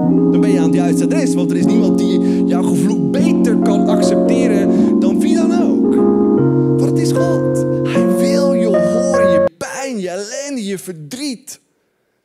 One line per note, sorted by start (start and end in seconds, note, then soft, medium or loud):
0.03 1.59 F3 medium
0.03 1.60 C4 medium
0.03 1.61 C#4 medium
0.09 1.62 D#4 medium
0.09 0.17 G4 medium
0.17 1.66 G#4 medium
1.61 3.17 F#3 medium
1.61 3.18 A#3 medium
1.61 3.19 C#4 medium
1.67 3.20 F4 medium
1.67 3.21 G#4 medium
3.19 4.75 F#3 medium
3.19 3.60 A#3 medium
3.19 3.61 C#4 medium
3.25 3.62 D#4 medium
3.25 3.63 F4 medium
3.62 3.86 G#4 medium
3.62 3.86 F5 medium
3.88 4.00 F#4 medium
3.88 4.00 D#5 medium
4.02 4.26 F4 medium
4.02 4.26 C#5 medium
4.26 4.64 C#4 medium
4.26 4.64 A#4 medium
4.67 4.77 A#3 soft
4.67 5.04 F#4 medium
4.76 5.16 G#3 medium
4.76 5.18 A#3 medium
4.80 5.18 C#4 medium
4.80 5.19 D#4 medium
4.80 5.20 F4 medium
5.60 5.84 C#4 medium
5.60 5.83 A#4 medium
5.84 5.98 C4 medium
5.84 5.96 G#4 medium
5.98 6.23 G#3 medium
5.98 6.23 F4 medium
5.98 6.38 G#4 medium
6.24 6.61 D#4 medium
6.38 6.95 C#3 medium
6.38 6.95 C4 soft
6.38 6.95 F4 medium
6.38 7.12 A#4 medium
7.16 7.97 C5 medium
7.95 9.10 F#3 medium
7.95 9.10 A#3 soft
7.95 9.10 F4 medium
7.95 8.76 C#5 medium
8.74 9.15 D#5 loud
9.14 9.48 C#5 loud